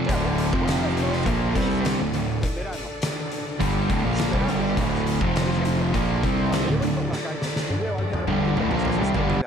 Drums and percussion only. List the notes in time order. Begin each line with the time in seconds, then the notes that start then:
0.09 kick, closed hi-hat
0.38 closed hi-hat
0.53 kick
0.68 snare, closed hi-hat
0.97 closed hi-hat
1.12 snare
1.26 kick, closed hi-hat
1.55 kick, closed hi-hat
1.85 snare, closed hi-hat
2.14 closed hi-hat
2.43 kick, closed hi-hat
2.73 closed hi-hat
3.02 snare, closed hi-hat
3.32 closed hi-hat
3.61 kick, closed hi-hat
3.90 kick, closed hi-hat
4.18 snare, closed hi-hat
4.33 kick
4.48 closed hi-hat
4.77 kick, closed hi-hat
5.07 closed hi-hat
5.21 kick
5.36 snare, closed hi-hat
5.65 closed hi-hat
5.94 kick, closed hi-hat
6.23 kick, closed hi-hat
6.52 snare, closed hi-hat
6.82 closed hi-hat
7.13 snare
7.42 snare
7.56 snare
7.70 high tom
7.98 high tom
8.13 mid tom
8.28 mid tom
8.57 mid tom
8.71 mid tom
8.85 mid tom
9.14 floor tom
9.30 floor tom